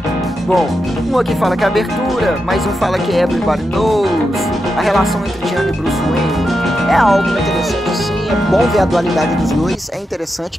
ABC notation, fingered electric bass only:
X:1
M:4/4
L:1/16
Q:"Swing 16ths" 1/4=98
K:Cm
V:1 name="Fingered electric bass" clef=bass
B,,,2 B,,,2 F,, A,,, B,, B,,,6- B,,, B,,,2 | E,, z A,,, z B,,, B,, B,,, E,,3 G,,4 B,,,2 | B,,,2 z2 A,,,2 z E,,2 F,, B,,,2 B,,,2 B,,,2 | B,,,2 z2 A,,,2 z E,,2 F,, B,,,2 B,,,2 B,,,2 |]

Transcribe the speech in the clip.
Bom, um aqui fala que é abertura, mais um fala que é Everybody Knows. A relação entre Diana e Bruce Wayne é algo interessante, sim. É bom ver a dualidade dos dois, é interessante.